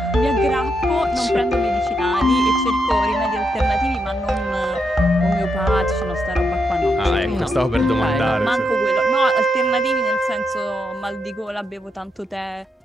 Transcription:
Already playing: flute F5, balafon F5
0.14 balafon A4, flute A5, calabash thump, calabash click
0.37 balafon G4, flute G5
0.49 calabash click
0.61 flute A5, calabash click
0.83 balafon F4, flute F5, calabash thump, calabash click
1.18 calabash click
1.29 balafon G4, calabash click
1.41 calabash click
1.51 balafon F4 C5, flute F5, calabash thump, calabash click
1.64 calabash click
1.87 calabash click
1.98 balafon F4, flute A5
2.14 flute D6
2.20 balafon C4, flute C6, calabash thump, calabash click
2.33 calabash click
2.45 balafon C6
2.55 calabash click
2.66 flute C6 D6, calabash click
2.79 calabash click
2.89 balafon D#5, flute A#5, calabash thump, calabash click
3.12 balafon D5, flute A5 C6
3.25 calabash click
3.36 flute G5, calabash click
3.59 balafon C5, flute G5, calabash thump, calabash click
3.95 calabash click
4.06 balafon D5, calabash click
4.18 flute D5, calabash click
4.29 flute C5, balafon C5 G5, calabash thump, calabash click
4.41 calabash click
4.64 calabash click
4.74 balafon C5, flute D#5 F5
4.97 balafon F3, calabash thump, calabash click
5.21 flute F5
5.32 calabash click
5.44 flute D5, calabash click
5.67 balafon A4, flute C5, calabash thump, calabash click
5.79 calabash click
5.90 flute D5, calabash click
6.02 calabash click
6.14 flute D#5, calabash click
6.25 calabash click
6.35 balafon F4, flute F5, calabash thump, calabash click
6.72 calabash click
6.82 balafon G4, calabash click
7.05 balafon F4 C5, calabash thump, calabash click
7.17 calabash click
7.39 calabash click
7.51 balafon F4
7.74 balafon C4, flute C5, calabash thump
7.79 balafon C5
7.83 balafon C6

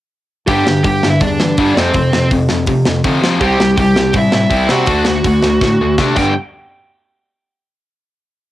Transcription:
0.47 bass clarinet G2, distorted electric guitar G2 D3 G3, lead electric guitar G4 G5, kick, open hi-hat
0.66 distorted electric guitar G2 D3, bass clarinet G2, snare
0.84 distorted electric guitar G2 D3, bass clarinet G2, lead electric guitar G4 G5, kick, open hi-hat
1.03 distorted electric guitar G2 D3, bass clarinet G2, snare
1.09 lead electric guitar E4 E5
1.20 bass clarinet E2, distorted electric guitar G2 D3, lead electric guitar D4 D5, kick, open hi-hat
1.40 distorted electric guitar G2 D3, bass clarinet E3, snare
1.57 bass clarinet G2, distorted electric guitar G2 D3 G3, kick, open hi-hat
1.76 bass clarinet F2, distorted electric guitar F2 C3 F3, lead electric guitar C4 C5, snare
1.94 bass clarinet F2, distorted electric guitar F2 C3, kick, open hi-hat
2.12 bass clarinet F2, distorted electric guitar F2 C3, snare
2.31 bass clarinet F2, distorted electric guitar F2 C3, kick, open hi-hat
2.49 distorted electric guitar F2 C3, bass clarinet F2, snare
2.66 distorted electric guitar F2 C3, bass clarinet C3, kick, open hi-hat
2.85 distorted electric guitar F2 C3, bass clarinet F2, snare
3.04 distorted electric guitar F2 C3 F3, bass clarinet D3, kick, open hi-hat
3.21 distorted electric guitar F2 C3 F3, bass clarinet F3, snare
3.41 bass clarinet C2, distorted electric guitar C3 G3 C4, lead electric guitar G4 G5, kick, open hi-hat
3.59 bass clarinet C2, distorted electric guitar C3 G3, snare
3.77 bass clarinet C2, distorted electric guitar C3 G3, lead electric guitar G4 G5, kick, open hi-hat
3.96 bass clarinet C2, distorted electric guitar C3 G3, snare
4.13 bass clarinet A2, distorted electric guitar C3 G3, lead electric guitar E4, kick, open hi-hat
4.19 lead electric guitar E5
4.31 bass clarinet A2, distorted electric guitar C3 G3, lead electric guitar E4 E5, snare
4.50 bass clarinet C2, distorted electric guitar C3 G3 C4, kick, open hi-hat
4.54 overdriven electric guitar C3
4.69 distorted electric guitar C3 G3 C4, bass clarinet C3, lead electric guitar F#4 F#5, snare
4.86 bass clarinet D2, distorted electric guitar D3 A3 D4, kick, open hi-hat
5.05 bass clarinet D2, distorted electric guitar D3 A3, snare
5.24 bass clarinet D2, distorted electric guitar D3 A3, kick, open hi-hat
5.42 bass clarinet D2, distorted electric guitar D3 A3, snare
5.61 bass clarinet A2, distorted electric guitar D3 A3, kick, snare
5.80 bass clarinet D2, distorted electric guitar D3 A3
5.98 bass clarinet C3, distorted electric guitar D3 A3 D4, kick, snare
6.16 bass clarinet G2, distorted electric guitar G2 D3 G3, lead electric guitar G5, kick, crash

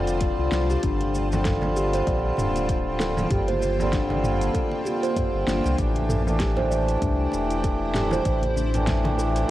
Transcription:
Already playing: sub bass F1, harmonium D3 G3 C4 F4, ambient pad F4 C5 D5 A5
0.08 closed hi-hat, shaker
0.21 steel tongue drum D5, kick, closed hi-hat, shaker
0.39 sub bass C2, steel tongue drum F4
0.52 sub bass C2, snare, shaker
0.70 steel tongue drum G4, muted conga, shaker
0.82 sub bass G1, harmonium D3 G3 C4 F4, ambient pad A#3 G5, steel tongue drum D4, kick, closed hi-hat, shaker
1.00 closed hi-hat, high conga
1.15 high conga, shaker
1.30 harmonium D3 G3 C4, low conga, shaker
1.34 harmonium F4
1.45 steel tongue drum A4, kick, snare, closed hi-hat, mid tom, shaker
1.62 muted conga, high conga, low conga
1.77 steel tongue drum G4, shaker
1.93 steel tongue drum C5, closed hi-hat, shaker
2.07 sub bass A#1, steel tongue drum D5, kick, closed hi-hat, shaker
2.37 sub bass D1, steel tongue drum D4, mid tom, muted conga, shaker
2.55 closed hi-hat, high conga, shaker
2.69 kick, closed hi-hat, shaker
3.00 steel tongue drum A4, snare, shaker
3.17 muted conga, high conga, low conga, shaker
3.30 sub bass G1, harmonium D3 G3 C4 F4, steel tongue drum G4, kick, closed hi-hat, mid tom, shaker
3.48 steel tongue drum C5, closed hi-hat, high conga
3.61 steel tongue drum D5, high conga, shaker
3.77 harmonium D3 G3 C4, low conga, shaker
3.81 harmonium F4
3.93 steel tongue drum D4, kick, snare, closed hi-hat, shaker
4.10 muted conga, high conga, low conga
4.24 mid tom, shaker
4.41 closed hi-hat, shaker
4.54 steel tongue drum A4, kick, closed hi-hat, high conga, shaker
4.72 muted conga
4.83 harmonium D3 G3 C4, steel tongue drum G4, muted conga, shaker
4.87 harmonium F4
5.03 steel tongue drum C5, closed hi-hat, shaker
5.16 steel tongue drum D5, kick, closed hi-hat, mid tom, shaker
5.34 sub bass G1
5.47 sub bass G1, steel tongue drum D4, snare, shaker
5.64 sub bass C2, muted conga, shaker
5.77 sub bass A1, harmonium E3 A3 D4 G4, ambient pad E4 C5, kick, closed hi-hat, shaker
5.95 closed hi-hat, high conga
6.09 steel tongue drum A4, mid tom, high conga, shaker
6.24 harmonium E3 A3 D4, low conga, shaker
6.28 harmonium G4
6.40 steel tongue drum G4, kick, snare, closed hi-hat, shaker
6.57 steel tongue drum C5, muted conga, high conga, low conga
6.71 steel tongue drum D5, shaker
6.89 closed hi-hat, shaker
7.02 sub bass C2, steel tongue drum D4, kick, closed hi-hat, mid tom, shaker
7.32 sub bass E1, muted conga, shaker
7.49 closed hi-hat, high conga, shaker
7.64 steel tongue drum A4, kick, closed hi-hat, shaker
7.94 steel tongue drum G4, snare, mid tom, shaker
8.11 steel tongue drum C5, muted conga, high conga, low conga, shaker
8.25 sub bass A1, harmonium E3 A3 D4 G4, steel tongue drum D5, kick, closed hi-hat, shaker
8.41 closed hi-hat, high conga
8.56 steel tongue drum D4, high conga, shaker
8.72 harmonium E3 A3 D4 G4, closed hi-hat, low conga, shaker
8.87 kick, snare, closed hi-hat, mid tom, shaker
9.04 muted conga, high conga, low conga
9.18 steel tongue drum A4, shaker
9.36 closed hi-hat, shaker

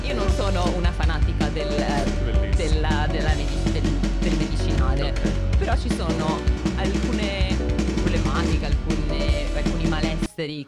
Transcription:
Already playing: analog synth pad G3 B3 D4 F#5
0.00 detuned saw bass G1
0.10 synth stab B3 F#4 G4 D5, ride
0.19 synth stab B3 F#4 G4 D5, snare
0.28 kick, open hi-hat
0.39 ride
0.47 ride
0.66 snare, ride
0.84 kick, ride
1.03 kick, ride
1.13 ride
1.22 kick, ride
1.41 snare, ride
1.50 detuned saw bass G1
1.59 synth stab B3 F#4 G4 D5, ride
1.69 synth stab B3 F#4 G4 D5, snare
1.78 snare, ride
1.88 snare, ride
1.97 detuned saw bass D1, synth stab B3 F#4 G4 D5, snare, ride
2.06 snare, ride
2.16 detuned saw bass G1, ride
2.34 detuned saw bass B1, synth stab B3 F#4 G4 D5, kick, ride
2.53 detuned saw bass F#1, analog synth pad A#3 C#4 E4, kick, ride
2.63 snare
2.72 kick, ride
2.90 snare, ride
3.09 synth stab A#3 E4 F#4 C#5, ride
3.19 synth stab A#3 E4 F#4 C#5, snare
3.28 detuned saw bass F#1, kick, open hi-hat
3.38 ride
3.48 ride
3.66 snare, ride
3.84 snare, ride
4.03 snare, ride
4.13 ride
4.22 snare, ride
4.26 snare, ride
4.31 snare, ride
4.40 snare, ride
4.51 detuned saw bass F#1
4.59 synth stab A#3 E4 F#4 C#5, ride
4.69 synth stab A#3 E4 F#4 C#5, snare
4.78 kick, ride
4.88 kick
4.97 ride
5.16 ride
5.25 snare
5.35 ride
5.53 detuned saw bass B1, analog synth pad A3 B3 D4 F#4, kick, ride
5.63 snare
5.72 kick, ride
5.90 snare, ride
6.00 detuned saw bass B1
6.09 synth stab A3 D4 F#4 B4, snare, ride
6.19 synth stab A3 D4 F#4 B4, snare, ride
6.28 snare, ride
6.38 ride
6.47 kick, ride
6.56 snare
6.65 snare, ride
6.84 snare, ride
6.94 snare, ride
7.03 snare, ride
7.13 snare, ride
7.22 snare, ride
7.40 kick, ride
7.50 detuned saw bass B1, snare, ride
7.60 synth stab A3 D4 F#4 B4
7.69 synth stab A3 D4 F#4 B4, kick, ride
7.79 snare, ride
7.87 snare, ride
7.97 detuned saw bass F#1, synth stab A3 D4 F#4 B4, snare, ride
8.06 snare, ride
8.16 snare, ride
8.25 snare, ride
8.34 detuned saw bass D2, synth stab A3 D4 F#4 B4, snare, ride
8.38 snare, ride
8.43 snare, ride
8.48 snare, ride
8.52 detuned saw bass E1, analog synth pad G3 B3 E4, kick, ride
8.63 snare
8.72 kick, ride
8.90 snare, ride
9.09 synth stab B3 E4 G4 D5, ride
9.19 synth stab B3 E4 G4 D5, snare
9.28 detuned saw bass E1, kick, open hi-hat
9.38 ride
9.47 ride
9.66 snare, ride
9.84 snare, ride
10.03 snare, ride
10.13 ride
10.22 snare, ride

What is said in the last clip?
io non sono una fanatica del, eh, della- della medici- del, del medicinale, Ok, ecco. però ci sono alcune problematiche, alcune- alcuni malesseri